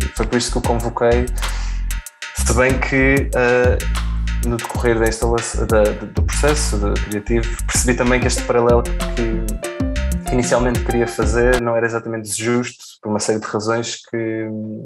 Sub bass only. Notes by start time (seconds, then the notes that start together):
0.17 F1
0.48 F1
1.12 C2
1.27 F1
2.38 C2
2.69 A1
3.01 A1
3.64 E2
3.80 A1
4.91 G1
5.22 A1
5.54 A1
6.17 E2
6.33 A1
7.28 G1
7.43 E1
7.59 G1
7.75 F1
8.06 F1
8.70 C2
8.85 F1
9.96 C2
10.27 F1
10.59 F1
11.22 C2
11.38 F1